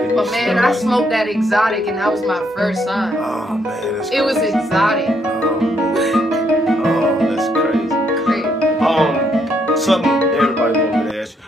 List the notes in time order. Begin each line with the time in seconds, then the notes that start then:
Already playing: D#4
0.10 B4
0.28 B4
0.45 F#3 C#5 D#5
0.63 B4 F#5
0.81 A3
0.99 D#4 D#5
1.34 A3
1.52 B4 F#5
1.70 G#4
1.87 F#4
2.05 D#4 B4 D#5
2.23 B4
2.40 B4
2.58 F#3 C#5 D#5
2.76 B4 F#5
2.94 A3
3.11 D#4 D#5
3.47 A3
3.65 B4 F#5
3.83 G#4
4.00 F#4
4.18 D#4 B4 D#5
4.36 D#4 E4 D#5
4.53 A#3 F#5
4.71 E3 C#5 E5
4.89 C#4 D#5
5.06 A#3 E5
5.24 C#5 F#5
5.42 D#4 A#4 D#6
5.60 A#3
5.78 C#4 A#5
5.96 A#4 C#5
6.13 A#3 D#6
6.31 E4 D#5
6.49 D#4 D#5
6.66 A#3 F#5
6.84 E3 C#5 E5
7.02 C#4 D#5
7.20 A#3 E5
7.38 C#5 F#5
7.55 D#4 A#4 D#6
7.73 A#3
7.91 C#4 A#5
8.08 A#4 C#5
8.26 A#3 D#6
8.44 E4 D#5
8.62 D#4 D#5
8.79 A#3 F#5
8.97 E3 C#5 E5
9.15 C#4 D#5
9.33 A#3 E5
9.50 C#5 F#5
9.68 D#4 A#4 D#6
9.86 A#3
10.04 C#4 A#5
10.21 A#4 C#5
10.39 A#3 D#6
10.57 E4 D#5
10.75 D#4 D#5
10.92 A#3 F#5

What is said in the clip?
And you But man, I like smoked that exotic, and that was my first time. Oh man, that's it was exotic, Oh man. Oh, that's crazy. crazy. Um, something everybody want me to ask.